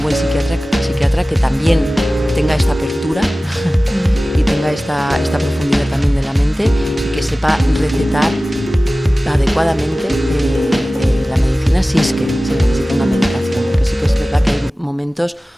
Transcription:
Already playing: kalimba D#5
0.09 upright bass A#1, tine electric piano C#4 D#4 G#4 C#5, kalimba C#5, ride, shaker
0.29 shaker
0.40 ride, high conga, shaker
0.61 muted upright bass stroke, shaker
0.72 upright bass C2, kalimba A#4, snare, hi-hat pedal, ride, shaker
0.93 high conga, shaker
1.02 kick, ride, low conga, shaker
1.23 shaker
1.35 upright bass C#2, kick, ride, shaker
1.54 shaker
1.65 tine electric piano C#4 D#4 G#4 D#5, kick, ride, shaker
1.85 high conga, shaker
1.96 upright bass A#1, tine electric piano D4 G4 G#4 C5, snare, hi-hat pedal, ride, shaker
2.17 high conga, shaker
2.28 ride, low conga, shaker
2.49 snare, shaker
2.58 upright bass D#2, tine electric piano C#4 F4 G4 A#4, kick, ride, shaker
2.80 shaker
2.90 ride, high conga, shaker
3.11 muted upright bass stroke, shaker
3.22 upright bass F2, snare, hi-hat pedal, ride, shaker
3.43 high conga, shaker
3.52 kalimba A#4, ride, low conga, shaker
3.74 kick, shaker
3.85 upright bass C#2, kalimba C5, ride, shaker
4.04 kick, shaker
4.15 tine electric piano C#4 F4 G4 A#4, ride, shaker
4.35 kick, high conga, shaker
4.47 upright bass D2, kalimba C#5, snare, hi-hat pedal, ride, shaker
4.67 high conga, shaker
4.78 ride, low conga, shaker
4.98 snare, shaker
5.08 upright bass D#2, tine electric piano C#4 F4 G4 A#4, ride, shaker
5.13 kalimba D#5
5.30 shaker
5.40 ride, high conga, shaker
5.61 muted upright bass stroke, ride, shaker
5.72 upright bass C2, snare, hi-hat pedal, ride, shaker
5.92 snare, high conga, shaker
6.02 kick, ride, low conga, shaker
6.22 snare, ride, shaker
6.35 upright bass C#2, kick, ride, shaker
6.53 shaker
6.64 tine electric piano C#4 F4 G4 A#4, kick, ride, low conga, shaker
6.85 ride, high conga, shaker
6.97 upright bass A1, hi-hat pedal, ride, shaker
7.17 high conga, shaker
7.28 ride, low conga, shaker
7.48 snare, ride, shaker
7.58 upright bass A#1, tine electric piano C4 C#4 D#4 G#4, kick, ride, shaker
7.80 shaker
7.89 tine electric piano C4 C#4 D#4 G4, ride, high conga, shaker
7.94 kalimba G#4
7.99 tine electric piano G#3
8.11 muted upright bass stroke, shaker
8.22 upright bass G#1, kalimba G4, snare, hi-hat pedal, ride, shaker
8.44 shaker
8.52 ride, low conga, shaker
8.66 kalimba F4
8.74 kick, shaker
8.85 upright bass C2, kalimba G#4, ride, shaker
9.05 kick, shaker
9.16 ride, shaker
9.29 kalimba G4
9.35 kick, high conga, shaker
9.47 upright bass C#2, kalimba G#4, snare, hi-hat pedal, ride, shaker
9.68 high conga, shaker
9.79 ride, high conga, low conga, shaker
9.92 kalimba A#4
9.98 muted upright bass stroke, snare, shaker
10.08 upright bass A#1, tine electric piano C4 C#4 D#4 G4, ride
10.12 kalimba G#4, shaker
10.31 shaker
10.39 tine electric piano C4 C#4 D#4 G4, ride, high conga, shaker
10.50 tine electric piano G#4
10.55 kalimba A#4
10.62 shaker
10.72 upright bass C#2, snare, hi-hat pedal, ride, shaker
10.93 kalimba C5, shaker
11.02 kick, ride, low conga, shaker
11.24 shaker
11.36 upright bass C2, kalimba D#4, kick, ride, shaker
11.54 shaker
11.66 kick, ride, shaker
11.86 high conga, shaker
11.96 upright bass A#1, tine electric piano G#3 C4 C#4 G4, snare, hi-hat pedal, ride, shaker
12.04 tine electric piano D4
12.17 high conga, shaker
12.29 kalimba G4, ride, high conga, low conga, shaker
12.48 kalimba A#4, snare, shaker
12.58 upright bass D#2, tine electric piano A#3 C#4 F4 G4, kick, ride, shaker
12.62 kalimba C5
12.80 shaker
12.89 tine electric piano A#3 C#4 F4 A4, ride, high conga, shaker
13.00 tine electric piano A#4
13.11 kalimba A#4, muted upright bass stroke, shaker
13.22 upright bass F2, snare, hi-hat pedal, ride, shaker
13.43 shaker
13.52 ride, low conga, shaker
13.57 kalimba C5
13.73 kick, shaker
13.86 upright bass C#2, ride, shaker
14.04 kick, shaker
14.09 kalimba C#5
14.16 ride, shaker
14.35 kick, high conga, shaker
14.47 upright bass A#1, snare, hi-hat pedal, ride, shaker

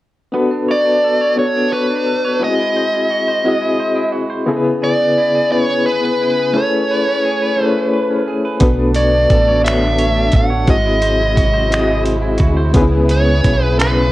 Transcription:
0.32 reed electric piano B3 D4 F#4 A4 B4, clean electric guitar B3
0.51 clean electric guitar D4
0.68 clean electric guitar C#5, lead electric guitar D5
0.85 clean electric guitar D4
1.04 clean electric guitar A4
1.21 clean electric guitar C#5
1.36 reed electric piano B3 D4 F#4 A4 C#5, clean electric guitar B3, lead electric guitar C#5
1.56 clean electric guitar D4
1.73 lead electric guitar B4, clean electric guitar C#5
1.90 clean electric guitar D4
2.06 clean electric guitar A4
2.25 clean electric guitar C#5
2.40 clean electric guitar G#3, reed electric piano B3 E4 F#4 G#4 D#5
2.44 reed electric piano C4, lead electric guitar D#5
2.59 clean electric guitar E4
2.77 clean electric guitar C5
2.93 clean electric guitar E4
3.10 clean electric guitar F#4
3.28 clean electric guitar C5
3.44 clean electric guitar G#3, reed electric piano C4 E4 F#4 G#4 D#5
3.61 clean electric guitar E4
3.79 clean electric guitar C5
3.95 clean electric guitar E4
4.12 clean electric guitar F#4
4.30 clean electric guitar C5
4.46 clean electric guitar C#3, reed electric piano C#3 B3 E4 G#4 A4
4.57 reed electric piano B4
4.64 clean electric guitar B3
4.82 clean electric guitar G#4, lead electric guitar D5
5.00 clean electric guitar B3
5.18 clean electric guitar E4
5.35 clean electric guitar G#4
5.50 clean electric guitar C#3, reed electric piano B3 C#4 E4 G#4 B4, lead electric guitar C#5
5.69 clean electric guitar B3
5.86 clean electric guitar G#4, lead electric guitar B4
6.04 clean electric guitar B3
6.22 clean electric guitar E4
6.39 clean electric guitar G#4
6.53 reed electric piano A3 C#4 E4 G#4 B4, clean electric guitar A3, lead electric guitar C#5
6.74 clean electric guitar C#4
6.91 clean electric guitar B4
7.08 clean electric guitar C#4
7.25 clean electric guitar G#4
7.42 clean electric guitar B4
7.56 reed electric piano A3 C#4 E4 G#4 C5
7.61 clean electric guitar A3
7.65 lead electric guitar B4, reed electric piano C#5
7.77 clean electric guitar C#4
7.93 clean electric guitar B4
8.10 clean electric guitar C#4
8.28 clean electric guitar G#4
8.45 clean electric guitar B4
8.59 fingered electric bass B1, string section D3 A3 B3 D4, reed electric piano B3 D4 F#4 A4 B4, clean electric guitar B3, kick, closed hi-hat
8.79 clean electric guitar D4
8.94 clean electric guitar C#5, lead electric guitar D5, closed hi-hat
9.14 clean electric guitar D4
9.30 fingered electric bass A1, clean electric guitar A4, kick, closed hi-hat
9.48 clean electric guitar C#5
9.63 reed electric piano B3 D4 F#4 A4 C#5, clean electric guitar B3, lead electric guitar E5, closed hi-hat
9.68 finger snap
9.82 clean electric guitar D4
9.98 clean electric guitar C#5, closed hi-hat
10.16 clean electric guitar D4
10.32 fingered electric bass A1, clean electric guitar A4, kick, closed hi-hat
10.36 lead electric guitar F#5
10.50 clean electric guitar C#5
10.66 fingered electric bass G#1, string section C3 F#3 G#3 E4, clean electric guitar G#3, reed electric piano C4 E4 F#4 G#4 D#5, lead electric guitar D#5, kick, closed hi-hat
10.85 clean electric guitar E4
11.02 clean electric guitar C5, closed hi-hat
11.19 clean electric guitar E4
11.36 clean electric guitar F#4, kick, closed hi-hat
11.54 clean electric guitar C5
11.70 clean electric guitar G#3, reed electric piano C4 E4 F#4 G#4 D#5, finger snap, closed hi-hat
11.88 clean electric guitar E4
12.04 clean electric guitar C5, closed hi-hat
12.22 clean electric guitar E4
12.38 fingered electric bass D2, clean electric guitar F#4, kick, closed hi-hat
12.57 clean electric guitar C5
12.73 fingered electric bass C#2, clean electric guitar C#3, string section C#3 B3, reed electric piano B3 C#4 D4 G#4 B4, kick, closed hi-hat
12.81 reed electric piano E4
12.92 clean electric guitar B3
13.08 clean electric guitar G#4, lead electric guitar C#5, closed hi-hat
13.26 clean electric guitar B3
13.44 fingered electric bass B1, clean electric guitar E4, kick, closed hi-hat
13.62 clean electric guitar G#4, lead electric guitar B4
13.78 clean electric guitar C#3, reed electric piano B3 C#4 E4 G#4 B4, lead electric guitar B4, finger snap, closed hi-hat
13.97 clean electric guitar B3

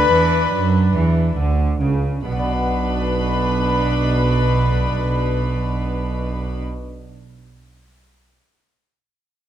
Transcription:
Already playing: lute B3 D4 F#4, viola section D4, trumpet B4, violin section B4 B5
0.09 double bass section E2, lute E3, cello section E3
0.51 double bass section F#2, lute F#3, cello section F#3
0.93 double bass section E2, lute E3, cello section E3
1.36 double bass section D2, lute D3, cello section D3
1.80 double bass section C#2, cello section C#3, lute C#3
2.25 double bass section B1, cello section B2, lute B2, viola section D4, trumpet B4, violin section B4 B5
2.32 lute B3
2.39 lute D4
2.46 lute F#4
2.53 lute D5

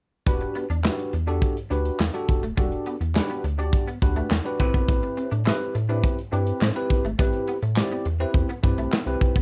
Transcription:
0.26 analog synth bass E1, tine electric piano D4 F#4 G4 B4, kick, closed hi-hat
0.41 muted clean electric guitar stroke, closed hi-hat
0.55 clean electric guitar B3, closed hi-hat
0.70 analog synth bass E2, clean electric guitar D4, closed hi-hat
0.84 tine electric piano D4 F#4 G4 B4, clean electric guitar E4, snare, clap
0.99 closed hi-hat
1.13 analog synth bass E2, muted clean electric guitar stroke, closed hi-hat
1.27 tine electric piano D4 F#4 G4 A4, clean electric guitar D4, closed hi-hat
1.42 kick, closed hi-hat
1.57 closed hi-hat
1.70 analog synth bass D2, tine electric piano D4 F#4 G4 B4, clean electric guitar D4, closed hi-hat
1.85 closed hi-hat
2.00 analog synth bass E2, clean electric guitar B3, snare, clap
2.14 tine electric piano D4 F#4 G4 A4, muted clean electric guitar stroke, closed hi-hat
2.28 analog synth bass E1, kick, closed hi-hat
2.43 analog synth bass D#1, clean electric guitar A3, closed hi-hat
2.57 analog synth bass E1, clean electric guitar G3, tine electric piano D4 F#4 G4 A4, kick, closed hi-hat
2.72 closed hi-hat
2.86 clean electric guitar B3, closed hi-hat
3.01 analog synth bass E2, muted clean electric guitar stroke, closed hi-hat
3.15 tine electric piano D4 F#4 G4 B4, snare, clap
3.30 clean electric guitar B3, closed hi-hat
3.44 analog synth bass D2, muted clean electric guitar stroke, closed hi-hat
3.58 tine electric piano D4 F#4 G4 D5, clean electric guitar D4, closed hi-hat
3.73 kick, closed hi-hat
3.87 clean electric guitar B3, closed hi-hat
4.02 analog synth bass D2, tine electric piano D4 F#4 G4 B4, muted clean electric guitar stroke, kick, closed hi-hat
4.16 clean electric guitar A3, closed hi-hat
4.31 analog synth bass E2, clean electric guitar B3, snare, clap
4.45 tine electric piano D4 F#4 G4 B4, closed hi-hat
4.60 analog synth bass A1, tine electric piano C4 E4 G4 B4, muted clean electric guitar stroke, kick, closed hi-hat
4.74 analog synth bass G#1, clean electric guitar B3, kick, closed hi-hat
4.88 analog synth bass A1, kick, closed hi-hat
5.03 muted clean electric guitar stroke, closed hi-hat
5.17 clean electric guitar C4, closed hi-hat
5.31 analog synth bass A2, clean electric guitar D4, closed hi-hat
5.46 tine electric piano C4 E4 G4 B4, clean electric guitar E4, snare, clap
5.61 closed hi-hat
5.75 analog synth bass A2, muted clean electric guitar stroke, closed hi-hat
5.89 tine electric piano C4 E4 G4 B4, clean electric guitar D4, closed hi-hat
6.04 kick, closed hi-hat
6.19 closed hi-hat
6.32 analog synth bass G2, tine electric piano C4 E4 G4 B4, clean electric guitar D4, closed hi-hat
6.47 closed hi-hat
6.61 analog synth bass A2, clean electric guitar C4, snare, clap
6.75 tine electric piano C4 E4 G4 B4, muted clean electric guitar stroke, closed hi-hat
6.90 analog synth bass B1, kick, closed hi-hat
7.05 analog synth bass G#1, clean electric guitar A3, closed hi-hat
7.19 analog synth bass A1, clean electric guitar G3, tine electric piano C4 E4 G4 B4, kick, closed hi-hat
7.33 closed hi-hat
7.48 clean electric guitar B3, closed hi-hat
7.62 analog synth bass A2, muted clean electric guitar stroke, closed hi-hat
7.77 tine electric piano C4 E4 G4 D5, snare, clap
7.91 clean electric guitar B3, closed hi-hat
8.05 analog synth bass E2, muted clean electric guitar stroke, closed hi-hat
8.20 tine electric piano C4 E4 G4 B4, clean electric guitar C4, closed hi-hat
8.34 analog synth bass E2, kick, closed hi-hat
8.49 clean electric guitar B3, closed hi-hat
8.63 analog synth bass G2, tine electric piano C4 E4 G4 B4, muted clean electric guitar stroke, kick, closed hi-hat
8.77 analog synth bass B1, clean electric guitar A3, closed hi-hat
8.92 clean electric guitar B3, snare, clap
9.06 analog synth bass C2, tine electric piano C4 E4 G4 B4, closed hi-hat
9.21 analog synth bass B1, muted clean electric guitar stroke, kick, closed hi-hat
9.36 analog synth bass D#1, clean electric guitar B3, kick, closed hi-hat

